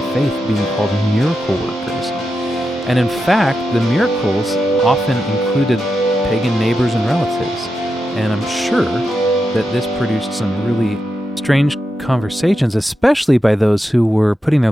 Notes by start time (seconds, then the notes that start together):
Already playing: C3 E3 G3 C4 E4 C5
0.23 G3 C4 E4 C5
0.55 C3 E3 G3 C4 E4 C5
0.88 G3 C4 E4 C5
1.21 F2 C3 F3 A3 C4 F4 C5
1.25 F4
1.54 C4 F4 C5
1.88 F3 A3 C4 F4 C5
2.19 F2 C3 F3 A3 C4 F4 C5
2.51 A3 C4 F4 C5
2.82 C4 F4 C5
3.16 F2 C3 F3 A3 C4 F4 C5
3.20 F4
3.47 F4 C5
3.52 C4
3.80 G2 D3 G3 B3 D4 G4 A4 B4
4.14 D4 A4 B4
4.47 G3 D4 A4 B4
4.79 G2 D3 G3 B3 D4 G4 A4 B4
4.83 D4
5.12 G3 D4 A4 B4
5.46 D4 A4 B4
5.78 G2 D3 G3 B3 D4 G4 A4 B4
6.10 D4 A4 B4
6.43 F2 C3 F3 A3 C4 F4 A4
6.47 F4
6.76 C4 F4 A4
7.08 F3 A3 C4 F4 A4
7.42 F2 C3 F3 A3 C4 F4 A4
7.75 A3 C4 F4 A4
8.08 F4 A4
8.12 C4
8.41 F2 C3 F3 A3 C4 F4 A4
8.74 C4 F4 A4
9.05 G3 B3 D4
9.09 D4 G4 A4 B4